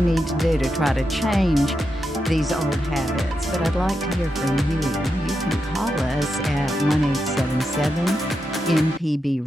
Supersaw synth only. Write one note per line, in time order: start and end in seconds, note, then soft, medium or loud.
0.00 0.10 A3 medium
0.00 0.10 E4 medium
0.00 0.10 F4 medium
0.00 0.10 D5 medium
0.00 0.10 E5 medium
0.29 0.49 A3 medium
0.29 0.49 E4 medium
0.29 0.49 F4 medium
0.29 0.49 D5 medium
0.29 0.49 G5 medium
0.52 0.72 A3 medium
0.52 0.72 E4 medium
0.52 0.72 F4 medium
0.52 0.72 D5 medium
0.52 0.72 E5 medium
0.75 0.84 A3 medium
0.75 0.84 E4 medium
0.75 0.84 F4 medium
0.75 0.84 D5 medium
0.75 0.84 E5 loud
0.87 0.97 A3 medium
0.87 0.97 E4 medium
0.87 0.97 F4 medium
0.87 0.97 D5 medium
0.87 0.97 E5 medium
0.98 1.15 A3 medium
0.98 1.15 E4 medium
0.98 1.15 F4 medium
0.98 1.15 D5 medium
0.98 1.15 E5 medium
1.22 1.42 A3 medium
1.22 1.42 E4 medium
1.22 1.42 F4 medium
1.22 1.42 D5 medium
1.22 1.42 E5 loud
1.45 1.65 A3 medium
1.45 1.65 E4 medium
1.45 1.65 F4 medium
1.45 1.65 D5 medium
1.45 1.65 F5 medium
1.68 1.78 A3 medium
1.68 1.78 E4 medium
1.68 1.78 F4 medium
1.68 1.78 D5 medium
1.68 1.78 E5 medium
1.80 1.96 A3 medium
1.80 1.96 E4 medium
1.80 1.96 F4 medium
1.80 1.96 D5 medium
1.80 1.96 E5 medium
2.15 2.35 A3 medium
2.15 2.35 E4 medium
2.15 2.35 F4 medium
2.15 2.35 D5 medium
2.15 2.35 G5 medium
2.38 2.58 A3 medium
2.38 2.58 E4 medium
2.38 2.58 F4 medium
2.38 2.58 D5 medium
2.38 2.58 E5 medium
2.61 2.70 A3 medium
2.61 2.70 E4 medium
2.61 2.70 F4 medium
2.61 2.70 D5 medium
2.61 2.70 E5 loud
2.73 2.83 A3 medium
2.73 2.83 E4 medium
2.73 2.83 F4 medium
2.73 2.83 D5 medium
2.73 2.83 E5 medium
2.84 3.01 A3 medium
2.84 3.01 E4 medium
2.84 3.01 F4 medium
2.84 3.01 D5 medium
2.84 3.01 E5 medium
3.08 3.28 A3 medium
3.08 3.28 E4 medium
3.08 3.28 F4 medium
3.08 3.28 D5 medium
3.08 3.28 E5 loud
3.31 3.51 A3 medium
3.31 3.51 E4 medium
3.31 3.51 F4 medium
3.31 3.51 D5 medium
3.31 3.51 F5 medium
3.54 3.64 A3 medium
3.54 3.64 E4 medium
3.54 3.64 F4 medium
3.54 3.64 D5 medium
3.54 3.64 E5 medium
3.66 3.82 B3 medium
3.66 3.82 D4 medium
3.66 3.82 G4 medium
3.66 3.82 D5 medium
3.66 3.82 G5 medium
4.01 4.21 B3 medium
4.01 4.21 D4 medium
4.01 4.21 G4 medium
4.01 4.21 D5 medium
4.01 4.21 G5 medium
4.24 4.45 B3 medium
4.24 4.45 D4 medium
4.24 4.45 G4 medium
4.24 4.45 D5 medium
4.24 4.45 G5 medium
4.47 4.56 B3 medium
4.47 4.56 D4 medium
4.47 4.56 G4 medium
4.47 4.56 D5 medium
4.47 4.56 G5 loud
4.59 4.69 B3 medium
4.59 4.69 D4 medium
4.59 4.69 G4 medium
4.59 4.69 D5 medium
4.59 4.69 G5 medium
4.71 4.87 B3 medium
4.71 4.87 D4 medium
4.71 4.87 G4 medium
4.71 4.87 D5 medium
4.71 4.87 G5 medium
4.94 5.14 B3 medium
4.94 5.14 D4 medium
4.94 5.14 G4 medium
4.94 5.14 D5 medium
4.94 5.14 F5 loud
5.17 5.37 B3 medium
5.17 5.37 D4 medium
5.17 5.37 G4 medium
5.17 5.37 D5 medium
5.17 5.37 A5 medium
5.40 5.50 B3 medium
5.40 5.50 D4 medium
5.40 5.50 G4 medium
5.40 5.50 D5 medium
5.40 5.50 G5 medium
5.52 5.68 B3 medium
5.52 5.68 D4 medium
5.52 5.68 G4 medium
5.52 5.68 D5 medium
5.52 5.68 G5 medium
5.87 6.07 B3 medium
5.87 6.07 D4 medium
5.87 6.07 G4 medium
5.87 6.07 D5 medium
5.87 6.07 G5 medium
6.10 6.31 B3 medium
6.10 6.31 D4 medium
6.10 6.31 G4 medium
6.10 6.31 D5 medium
6.10 6.31 G5 medium
6.33 6.42 B3 medium
6.33 6.42 D4 medium
6.33 6.42 G4 medium
6.33 6.42 D5 medium
6.33 6.42 G5 loud
6.45 6.55 B3 medium
6.45 6.55 D4 medium
6.45 6.55 G4 medium
6.45 6.55 D5 medium
6.45 6.55 G5 medium
6.57 6.66 B3 medium
6.57 6.66 D4 medium
6.57 6.66 G4 medium
6.57 6.66 D5 medium
6.57 6.66 G5 medium
6.68 6.78 B3 medium
6.68 6.78 D4 medium
6.68 6.78 G4 medium
6.68 6.78 D5 medium
6.68 6.78 A5 loud
6.80 7.00 B3 medium
6.80 7.00 D4 medium
6.80 7.00 G4 medium
6.80 7.00 D5 medium
6.80 7.00 A5 medium
7.03 7.19 B3 medium
7.03 7.19 D4 medium
7.03 7.19 G4 medium
7.03 7.19 D5 medium
7.03 7.19 A5 medium
7.26 7.35 B3 medium
7.26 7.35 D4 medium
7.26 7.35 G4 medium
7.26 7.35 D5 medium
7.26 7.35 F5 medium
7.38 7.54 C4 medium
7.38 7.54 E4 medium
7.38 7.54 G4 medium
7.38 7.54 D5 medium
7.38 7.54 E5 medium
7.73 7.93 C4 medium
7.73 7.93 E4 medium
7.73 7.93 G4 medium
7.73 7.93 D5 medium
7.73 7.93 A5 medium
7.96 8.17 C4 medium
7.96 8.17 E4 medium
7.96 8.17 G4 medium
7.96 8.17 D5 medium
7.96 8.17 E5 medium
8.19 8.28 C4 medium
8.19 8.28 E4 medium
8.19 8.28 G4 medium
8.19 8.28 D5 medium
8.19 8.28 E5 loud
8.31 8.41 C4 medium
8.31 8.41 E4 medium
8.31 8.41 G4 medium
8.31 8.41 D5 medium
8.31 8.41 E5 medium
8.43 8.59 C4 medium
8.43 8.59 E4 medium
8.43 8.59 G4 medium
8.43 8.59 D5 medium
8.43 8.59 E5 medium
8.66 8.86 C4 medium
8.66 8.86 E4 medium
8.66 8.86 G4 medium
8.66 8.86 D5 medium
8.66 8.86 E5 loud
8.89 8.97 C4 medium
8.89 8.97 E4 medium
8.89 8.97 G4 medium
8.89 8.97 D5 medium
8.89 8.97 G5 medium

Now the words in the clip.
need to do to try to change these old habits, but I'd like to hear from you. You can call us at 1 877 MPB